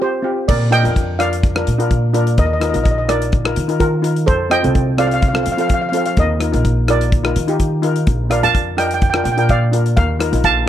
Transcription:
Already playing: C4 F4 G4 G5
0.02 G4 C5
0.22 C4 F4 G4
0.48 A#2 A#4 D5, kick, crash
0.71 D4 F4 A#4 D#5 G5, cross-stick, closed hi-hat
0.83 F2 D4 F4 A#4, closed hi-hat
0.96 kick, closed hi-hat
1.19 D4 F4 A#4 D5 F5, cross-stick, closed hi-hat
1.33 closed hi-hat
1.43 kick, closed hi-hat
1.55 D4 F4 A#4, cross-stick
1.67 A#2, closed hi-hat
1.78 D4 F4 A#4, closed hi-hat
1.91 kick, closed hi-hat
2.13 D4 F4 A#4, closed hi-hat
2.27 closed hi-hat
2.38 D#2 A#4 D#5, kick, closed hi-hat
2.46 D#5
2.53 D#5
2.60 D#4 F4 A#4 D#5, cross-stick, closed hi-hat
2.69 D#4 F4 D#5
2.74 A#1 A#4 D#5, closed hi-hat
2.84 D#5, kick, closed hi-hat
2.91 D#5
2.98 D#5
3.08 D#4 F4 A#4 D5, cross-stick, closed hi-hat
3.22 closed hi-hat
3.32 kick, closed hi-hat
3.44 D#4 F4 A#4, cross-stick
3.56 D#3, closed hi-hat
3.68 D#4 F4 A#4, closed hi-hat
3.80 F4 A#4, kick, closed hi-hat
4.02 D#4 F4 A#4, closed hi-hat
4.16 closed hi-hat
4.26 F2 A4 C5, kick, closed hi-hat
4.50 C4 F4 A4 D#5 G5, cross-stick, closed hi-hat
4.63 C2 C4 F4 A4, closed hi-hat
4.75 kick, closed hi-hat
4.97 C4 F4 A4 D5 F5, cross-stick, closed hi-hat
5.07 F5
5.11 F5, closed hi-hat
5.21 F5, kick, closed hi-hat
5.28 F5
5.34 C4 F4 A4 F5, cross-stick
5.43 F3 F5, closed hi-hat
5.52 F5
5.57 C4 F4 A4 F5, closed hi-hat
5.68 F5, kick, closed hi-hat
5.74 F5
5.82 F5
5.89 C4 F5
5.93 F4 A4, closed hi-hat
5.97 F5
6.06 F5, closed hi-hat
6.17 D#2 A#4 D#5, kick, closed hi-hat
6.40 D#4 F4 A#4, cross-stick, closed hi-hat
6.52 A#1 D#4 F4 A#4, closed hi-hat
6.65 kick, closed hi-hat
6.88 D#4 F4 A#4 D5, cross-stick, closed hi-hat
7.01 closed hi-hat
7.12 kick, closed hi-hat
7.24 D#4 F4 A#4, cross-stick
7.36 D#3, closed hi-hat
7.48 D#4 F4 G4, closed hi-hat
7.60 kick, closed hi-hat
7.82 D#4 F4 A#4, closed hi-hat
7.96 closed hi-hat
8.07 A#1, kick, closed hi-hat
8.30 D4 F4 A#4 D5 F5, cross-stick, closed hi-hat
8.43 F2 D4 F4 A#4 F5 A5, closed hi-hat
8.55 kick, closed hi-hat
8.77 D4 F4 A#4 D#5 G5, cross-stick, closed hi-hat
8.87 G5, closed hi-hat
8.94 G5
9.02 G5, kick, closed hi-hat
9.10 G5, cross-stick
9.14 D4 F4 A#4 G5
9.24 A#2 G5, closed hi-hat
9.32 G5
9.37 D4 F4 A#4 G5, closed hi-hat
9.49 D5 F5, kick, closed hi-hat
9.72 D4 F4 A#4, closed hi-hat
9.86 closed hi-hat
9.97 D#2 A#4 F5, kick, closed hi-hat
10.19 D#4 F4 A#4, cross-stick, closed hi-hat
10.32 A#1 D#4 F4 A#4, closed hi-hat
10.44 F5 A5, kick, closed hi-hat

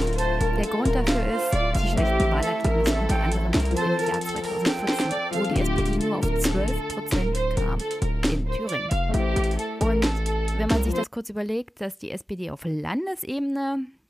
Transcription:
Already playing: D1 D3 A3 F4 A#4
0.02 closed hi-hat
0.07 closed hi-hat
0.13 closed hi-hat
0.18 C5 A5, closed hi-hat
0.41 D1 A#4, closed hi-hat
0.63 A4, closed hi-hat
0.85 D1 A#4, closed hi-hat
1.08 F5, snare, closed hi-hat
1.30 C5
1.52 D1 D5, closed hi-hat
1.75 F1 F5, closed hi-hat
1.93 A3
1.97 A1 C4 E4 G4 E5, closed hi-hat
2.03 C5
2.20 A1, closed hi-hat
2.42 A4, closed hi-hat
2.64 A1 A#4, cross-stick, closed hi-hat
2.87 A4, snare, closed hi-hat
3.09 A1 G5, closed hi-hat
3.32 closed hi-hat
3.54 C2 A#4, snare, closed hi-hat
3.60 closed hi-hat
3.65 closed hi-hat
3.71 F3, closed hi-hat
3.76 F3 C4 A4 C5 A5, closed hi-hat
3.81 A4
3.99 A#4, closed hi-hat
4.06 closed hi-hat
4.14 closed hi-hat
4.21 A4, closed hi-hat
4.29 closed hi-hat
4.36 closed hi-hat
4.44 A#4, open hi-hat
4.66 G5, snare, closed hi-hat
4.88 C5, snare
5.00 snare
5.11 D5, closed hi-hat
5.31 F3 C4 F5, closed hi-hat, open hi-hat
5.36 A4
5.44 closed hi-hat
5.50 D3
5.56 D1 A3 G4, closed hi-hat
5.61 F4
5.78 D1, closed hi-hat
5.85 closed hi-hat
5.93 closed hi-hat
6.00 A4, closed hi-hat
6.23 D1 A#4, closed hi-hat
6.45 A4, snare, closed hi-hat
6.56 A1
6.68 D1, closed hi-hat
6.90 closed hi-hat
7.12 D1 A#4, snare, closed hi-hat
7.35 C5, closed hi-hat
7.57 D1 A#4, closed hi-hat
7.80 A4, closed hi-hat
7.91 closed hi-hat
8.02 D1 A#4, closed hi-hat
8.24 snare, closed hi-hat
8.47 C5
8.69 D5, closed hi-hat
8.91 F1 F5, closed hi-hat
9.09 A3
9.14 A1 E4 G4, closed hi-hat
9.19 C5
9.36 A1, closed hi-hat
9.44 closed hi-hat
9.51 closed hi-hat
9.59 A4, closed hi-hat
9.81 A1 A#4, closed hi-hat
10.03 A4, snare, closed hi-hat
10.26 closed hi-hat
10.48 closed hi-hat
10.70 C2 A#4, snare, closed hi-hat
10.87 F3
10.93 C4 C5
10.98 A4

